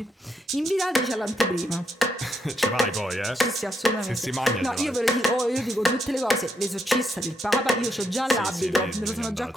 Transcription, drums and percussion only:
0.49 shaker medium
0.66 shaker medium
0.79 shaker medium
0.95 finger snap medium
0.95 cross-stick loud
0.95 shaker soft
1.10 shaker medium
1.27 shaker soft
1.40 finger snap medium
1.40 cross-stick medium
1.58 shaker soft
1.71 shaker medium
1.88 shaker medium
2.01 finger snap medium
2.01 cross-stick loud
2.01 shaker soft
2.19 shaker soft
2.32 shaker medium
2.49 shaker soft
2.63 finger snap medium
2.63 cross-stick loud
2.63 shaker medium
2.79 finger snap medium
2.79 cross-stick medium
2.79 shaker medium
2.94 shaker medium
3.11 shaker medium
3.24 shaker medium
3.40 finger snap medium
3.40 cross-stick loud
3.40 shaker soft
3.55 shaker medium
3.72 shaker soft
3.85 finger snap medium
3.85 cross-stick loud
4.03 shaker soft
4.17 shaker medium
4.33 shaker medium
4.46 finger snap medium
4.46 cross-stick loud
4.46 shaker soft
4.64 shaker soft
4.77 shaker medium
4.94 shaker soft
5.08 finger snap medium
5.08 cross-stick loud
5.08 shaker medium
5.24 finger snap medium
5.24 cross-stick medium
5.24 shaker medium
5.39 shaker medium
5.56 shaker medium
5.69 shaker medium
5.85 finger snap medium
5.85 cross-stick loud
5.85 shaker soft
6.00 shaker medium
6.17 shaker soft
6.30 finger snap medium
6.30 cross-stick medium
6.48 shaker soft
6.61 shaker medium
6.78 shaker medium
6.91 finger snap medium
6.91 cross-stick loud
6.91 shaker soft
7.09 shaker soft
7.22 shaker medium
7.39 shaker soft
7.52 finger snap medium
7.52 cross-stick medium
7.52 shaker medium
7.69 finger snap medium
7.69 cross-stick medium
7.69 shaker medium
7.84 shaker medium
8.00 shaker medium
8.14 shaker medium
8.30 finger snap medium
8.30 cross-stick loud
8.30 shaker soft
8.45 shaker medium
8.62 shaker soft
8.75 finger snap medium
8.75 cross-stick medium
8.93 shaker soft
9.06 shaker medium
9.23 shaker medium

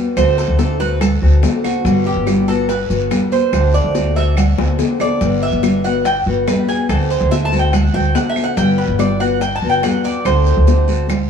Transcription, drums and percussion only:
0.17 high bongo medium
0.17 long guiro medium
0.17 claves medium
0.17 maracas medium
0.38 high bongo soft
0.38 high conga soft
0.38 maracas medium
0.59 high bongo medium
0.59 high conga loud
0.59 short guiro medium
0.59 maracas medium
0.80 high conga soft
0.80 short guiro medium
0.80 maracas soft
1.01 high bongo medium
1.01 high conga soft
1.01 low conga medium
1.01 long guiro medium
1.01 claves medium
1.01 maracas medium
1.43 high bongo medium
1.43 low bongo medium
1.43 high conga medium
1.43 short guiro medium
1.43 maracas medium
1.64 high bongo soft
1.64 high conga medium
1.64 short guiro medium
1.64 claves medium
1.64 maracas soft
1.85 high bongo medium
1.85 high conga soft
1.85 long guiro medium
1.85 maracas medium
2.06 high bongo soft
2.06 high conga soft
2.27 high bongo medium
2.27 high conga medium
2.27 short guiro medium
2.27 claves medium
2.27 maracas medium
2.48 high conga soft
2.48 short guiro medium
2.48 maracas soft
2.69 high bongo medium
2.69 high conga soft
2.69 long guiro medium
2.69 maracas medium
2.90 high bongo soft
2.90 high conga soft
2.90 maracas medium
3.11 high bongo medium
3.11 low bongo medium
3.11 high conga medium
3.11 short guiro medium
3.11 claves medium
3.11 maracas medium
3.32 high bongo soft
3.32 high conga medium
3.32 short guiro medium
3.32 maracas soft
3.53 high bongo medium
3.53 high conga soft
3.53 long guiro medium
3.53 claves medium
3.53 maracas medium
3.74 high bongo soft
3.74 high conga soft
3.74 maracas medium
3.95 high bongo medium
3.95 high conga medium
3.95 short guiro medium
3.95 maracas medium
4.16 high conga soft
4.16 short guiro medium
4.16 maracas soft
4.37 high bongo medium
4.37 high conga soft
4.37 low conga medium
4.37 long guiro medium
4.37 claves medium
4.37 maracas medium
4.58 high bongo medium
4.79 low bongo medium
4.79 high conga medium
4.79 short guiro medium
4.79 maracas medium
5.00 low bongo medium
5.00 high conga medium
5.00 short guiro medium
5.00 claves medium
5.00 maracas soft
5.21 high bongo medium
5.21 long guiro medium
5.21 maracas medium
5.42 high bongo soft
5.42 high conga soft
5.63 high bongo medium
5.63 high conga loud
5.63 short guiro medium
5.63 claves medium
5.63 maracas medium
5.84 high conga soft
5.84 short guiro medium
5.84 maracas soft
6.05 high bongo medium
6.05 high conga soft
6.05 long guiro medium
6.05 maracas medium
6.27 high bongo soft
6.27 high conga soft
6.47 high bongo medium
6.47 low bongo medium
6.47 high conga medium
6.47 short guiro medium
6.47 claves medium
6.47 maracas medium
6.69 high bongo soft
6.69 high conga medium
6.69 short guiro medium
6.69 maracas soft
6.89 high bongo medium
6.89 long guiro medium
6.89 claves medium
6.89 maracas medium
7.11 high bongo soft
7.11 high conga soft
7.11 maracas medium
7.31 high bongo medium
7.31 high conga loud
7.31 short guiro medium
7.31 maracas medium
7.52 high conga soft
7.52 short guiro medium
7.52 maracas soft
7.73 high bongo medium
7.73 high conga soft
7.73 low conga medium
7.73 long guiro medium
7.73 claves medium
7.73 maracas medium
7.95 high conga soft
7.95 low conga medium
8.15 high bongo medium
8.15 low bongo medium
8.15 high conga medium
8.15 short guiro medium
8.15 maracas medium
8.36 high bongo soft
8.36 high conga medium
8.36 short guiro medium
8.36 claves medium
8.36 maracas soft
8.57 high bongo medium
8.57 long guiro medium
8.57 maracas medium
8.78 high bongo soft
8.78 high conga soft
8.99 high bongo medium
8.99 high conga loud
8.99 short guiro medium
8.99 claves medium
8.99 maracas medium
9.20 high conga soft
9.20 short guiro medium
9.20 maracas soft
9.41 high bongo medium
9.41 high conga soft
9.41 long guiro medium
9.41 maracas medium
9.62 high bongo soft
9.62 high conga soft
9.83 high bongo medium
9.83 low bongo medium
9.83 high conga medium
9.83 short guiro medium
9.83 claves medium
9.83 maracas medium
10.04 high bongo soft
10.04 high conga medium
10.04 short guiro medium
10.04 maracas soft
10.25 high bongo medium
10.25 high conga soft
10.25 long guiro medium
10.25 claves medium
10.25 maracas medium
10.46 high bongo soft
10.46 high conga soft
10.46 maracas medium
10.67 high bongo medium
10.67 high conga medium
10.67 short guiro medium
10.67 maracas medium
10.88 high conga soft
10.88 short guiro medium
10.88 maracas soft
11.09 high bongo medium
11.09 high conga soft
11.09 low conga medium
11.09 long guiro medium
11.09 claves medium
11.09 maracas medium

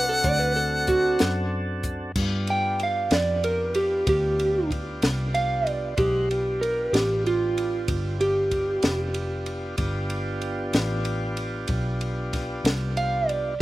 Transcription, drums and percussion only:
0.24 kick medium
0.24 closed hi-hat medium
0.87 kick medium
0.87 closed hi-hat medium
1.19 snare loud
1.19 closed hi-hat medium
1.83 kick medium
1.83 closed hi-hat medium
2.15 kick loud
2.15 crash medium
2.47 ride medium
2.79 ride medium
3.11 snare loud
3.11 ride medium
3.44 ride medium
3.74 ride medium
4.07 kick medium
4.07 ride medium
4.39 ride medium
4.71 kick medium
4.71 ride medium
5.02 snare loud
5.02 ride medium
5.35 ride medium
5.67 ride soft
5.97 kick medium
5.97 ride medium
6.31 ride soft
6.63 ride medium
6.94 snare medium
6.94 ride medium
7.26 ride soft
7.58 ride medium
7.88 kick medium
7.88 ride medium
8.21 ride medium
8.51 kick medium
8.51 ride medium
8.82 snare loud
8.82 ride medium
9.14 ride medium
9.46 ride medium
9.78 kick loud
9.78 ride medium
10.10 ride medium
10.41 ride medium
10.73 snare medium
10.73 ride medium
11.05 ride medium
11.37 ride medium
11.68 kick medium
11.68 ride medium
12.01 ride medium
12.33 kick medium
12.33 snare soft
12.33 ride medium
12.65 snare loud
12.65 ride medium
12.97 ride medium
13.29 ride medium

